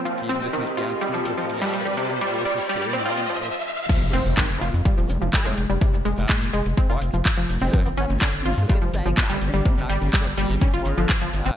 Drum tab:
CC |----------------|----------------|x---------------|----------------|
HH |--o---o---o---o-|--o---oo--o-----|--o---o---o---o-|--o---oo--o---o-|
SH |xxxxxxxxxxxxxxxx|xxxxxxxxxxxx----|xxxxxxxxxxxxxxxx|xxxxxxxxxxxxxxxx|
CP |----------------|----------------|----x-------x---|----x-------x---|
BD |----------------|----------------|o---o---o---o---|o---o---o---o---|

CC |----------------|----------------|
HH |--o---o---o---o-|--o---oo--o---o-|
SH |xxxxxxxxxxxxxxxx|xxxxxxxxxxxxxxxx|
CP |----x-------x---|----x-------x---|
BD |o---o---o---o---|o---o---o---o---|